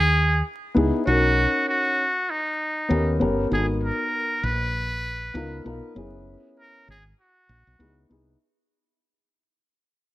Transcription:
0.00 0.41 D#2 medium
0.00 0.45 G#4 loud
0.74 0.90 C#2 medium
0.74 1.00 B3 medium
0.74 1.00 D#4 medium
0.74 1.01 E4 medium
0.74 1.01 G#4 medium
1.05 1.45 B1 medium
1.05 2.01 C#4 medium
1.05 2.01 D#4 medium
1.05 2.02 F#4 medium
1.05 1.64 F#4 loud
1.05 2.02 A#4 medium
1.69 2.32 F#4 medium
2.30 3.21 D#4 medium
2.89 3.22 D#2 medium
2.89 3.15 B3 medium
2.89 3.15 C#4 medium
2.89 3.16 G4 medium
2.89 3.16 A#4 medium
3.19 3.45 G1 medium
3.19 3.45 B3 medium
3.19 3.45 C#4 medium
3.19 3.46 G4 medium
3.19 3.46 A#4 medium
3.50 3.90 G#1 medium
3.50 4.46 B3 medium
3.50 4.46 D#4 medium
3.50 4.46 F#4 medium
3.50 3.67 G#4 medium
3.50 3.59 A4 medium
3.59 4.50 A#4 medium
3.83 4.46 A#4 medium
4.43 5.31 A#1 medium
4.43 5.66 B4 loud
5.34 5.59 C#2 medium
5.34 5.60 B3 medium
5.34 5.60 D#4 medium
5.34 5.61 F4 medium
5.34 5.61 A#4 medium
5.64 5.80 B1 medium
5.64 5.90 B3 medium
5.64 5.90 D#4 medium
5.64 5.91 F4 medium
5.64 5.91 A#4 medium
5.95 6.35 F#1 medium
5.95 6.90 B3 medium
5.95 6.91 C#4 medium
5.95 6.91 E4 medium
5.95 6.92 G#4 medium
6.60 6.87 A#4 medium
6.88 7.12 G#1 medium
6.88 7.04 G#4 medium
7.20 8.07 F#4 medium
7.49 7.63 A#1 medium
7.67 7.77 B1 medium
7.79 8.04 C#2 medium
7.79 8.05 B3 medium
7.79 8.05 D#4 medium
7.79 8.06 E4 medium
7.79 8.06 G#4 medium
8.09 8.35 C2 medium
8.09 8.35 B3 medium
8.09 8.35 D#4 medium
8.09 8.36 E4 medium
8.09 8.36 G#4 medium

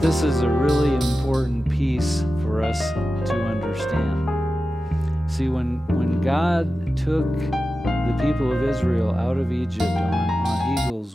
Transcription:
0.00 0.64 D#2 loud
0.00 0.96 D#3 medium
0.00 1.93 G3 medium
0.00 1.94 C4 medium
0.00 1.95 D#4 medium
0.00 tambourine soft
0.04 1.63 G3 medium
0.04 1.63 A#3 medium
0.04 1.63 C4 medium
0.04 1.95 F4 medium
0.04 1.63 G4 medium
0.68 0.98 C2 medium
0.68 tambourine medium
1.01 1.62 C2 medium
1.01 tambourine medium
1.34 tambourine soft
1.66 1.96 D2 medium
1.97 2.92 D#2 medium
1.97 2.41 F3 soft
1.97 2.41 G3 soft
1.97 2.42 D4 soft
2.63 2.80 F5 medium
2.80 3.23 D#5 medium
2.95 3.90 G1 medium
2.95 3.39 F3 soft
2.95 3.39 G3 soft
2.95 3.39 C#4 soft
3.21 3.28 C5 medium
3.30 3.63 C#5 medium
3.63 3.79 A#4 medium
3.80 3.94 C5 medium
3.93 4.87 D#2 medium
3.93 4.36 G3 medium
3.93 4.37 A#3 soft
3.93 4.37 C4 medium
3.93 4.29 A#4 medium
4.28 5.86 G#4 medium
4.91 5.85 D#2 medium
5.88 6.83 F2 loud
5.88 6.82 D#3 soft
5.88 6.83 G3 soft
5.88 6.83 A3 soft
5.88 6.83 D4 medium
6.87 7.80 C2 medium
7.18 7.48 D#3 soft
7.18 7.48 G3 soft
7.18 7.49 A3 soft
7.18 7.49 D4 medium
7.53 7.83 G5 loud
7.84 8.78 A#1 medium
7.84 9.76 D#3 soft
7.84 9.76 G#3 soft
7.84 9.76 C4 medium
7.84 8.19 F5 medium
8.20 8.52 D#5 medium
8.51 8.56 C5 medium
8.67 8.97 D#5 medium
8.82 9.76 F2 medium
9.80 10.74 F2 medium
9.80 10.23 D#3 medium
9.80 10.23 G3 soft
9.80 10.23 A#3 medium
9.80 9.97 F5 medium
9.80 tambourine soft
9.96 10.07 G5 medium
10.08 10.12 G5 medium
10.12 10.17 G#5 medium
10.29 10.45 A#5 medium
10.44 10.61 G5 medium
10.44 tambourine soft
10.60 10.77 G#5 medium
10.77 10.90 C2 medium
10.77 10.90 F5 medium
10.77 tambourine medium

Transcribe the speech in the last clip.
this is a really important piece for us to understand. See, when, when God took the people of Israel out of Egypt on, on eagle's